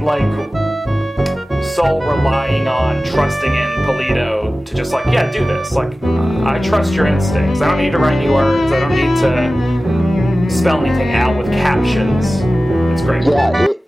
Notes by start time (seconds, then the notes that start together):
0.07 C#5
0.20 G#1 G#2 C#3 E3 G#3 E4
0.38 D5
0.52 G#1 G#2 C#3 E3 G#3 E4 E5
0.86 G#1 G#2 C#3 E3 G#3 E4 C#5
1.17 F#1 F#2 C#3 F#3 A#3 F#4 C#5
1.36 A#4
1.50 C#2 C#3 F#3 A#3 F#4 C#5
1.83 F#1 F#2 C#3 F#3 A#3 F#4 A#4
1.99 C2 B4
2.05 B1
2.09 C2 C#2
2.15 D2 D3 F#3 A3 E4
2.32 C#5
2.47 A1 A2 D3 F#3 A3 E4
2.79 D2 D3 F#3 A3 E4
2.97 F1
3.01 E2 F2
3.10 G1 F#2 G2 D3 G3 B3 G4
3.15 D5
3.45 D2 D3 G3 B3 G4
3.77 G1 G2 D3 G3 B3 G4
4.09 F#1 F#2 C#3 F#3 A#3 E4
4.42 C#2 C#3 F#3 A#3 E4
4.73 F#1 F#2 C#3 F#3 A#3 E4
4.91 D5
5.05 B1 B2 D3 F#3 B3 F#4
5.38 F#1 F#2 D3 F#3 B3 F#4
5.70 B1 B2 D3 F#3 B3 F#4
6.02 E2 E3 G3 B3 G4
6.17 A3
6.33 B1 B2 E3 G3 B3 G4
6.51 G3
6.65 E2 E3 G3 B3
6.69 G4
6.76 G3
6.83 F#3
6.97 G1 G2 D3 G3 B3
7.02 G4
7.15 G3
7.29 D2 D3 G3 B3
7.33 G4
7.47 B3
7.61 G1 G2 D3 G3 B3 D4 G4
7.93 C2 C3 E3 G3 C4
7.97 G4
8.10 D4
8.23 G1 G2 E3 G3 C4 D4 G4
8.40 E4
8.55 C2 C3 E3 G3 C4
8.60 G4
8.73 F#4
8.87 B1 B2 E3 F#3 B3 F#4
8.92 F#4
9.02 E4
9.18 F#1 F#2 E3 F#3 B3
9.22 F#4
9.35 C4
9.51 B1 B2 D#3 F#3 B3
9.55 F#4
9.84 E2 E3 G3 A3 B3
9.88 G4
10.00 G3
10.16 B1 B2 E3 G3 B3
10.20 G4
10.33 F#3
10.47 E2 E3 G3 B3
10.51 G4
10.67 E3
10.78 F#1 F#2 C#3 F#3 A#3
10.83 C4 F#4
10.98 A#3
11.11 C#2 C#3 F#3 A#3
11.15 F#4
11.28 G#3
11.42 F#1 F#2 C#3 F#3 G#3 A#3
11.46 F#4
11.60 F#3
11.74 B1 B2 D#3 A3 B3 F#4
11.92 A3
12.06 F#1 F#2 D#3 A3 B3 F#4
12.24 G3
12.38 B1 B2 D#3 F#3 A3 B3
12.42 F#4
12.55 E3
12.69 E2 E3 G3 B3 G4
13.00 B1 B2 E3 G3 B3 G4
13.31 E2 E3 G3 B3
13.36 G4 A5
13.52 F#2 D5 F#5 B5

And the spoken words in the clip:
like soul relying on trusting in Pulido to just like yeah, do this. Like I I trust your instincts. I don't need to write any words. I don't need to spell anything out with captions. It's great. yeah. It,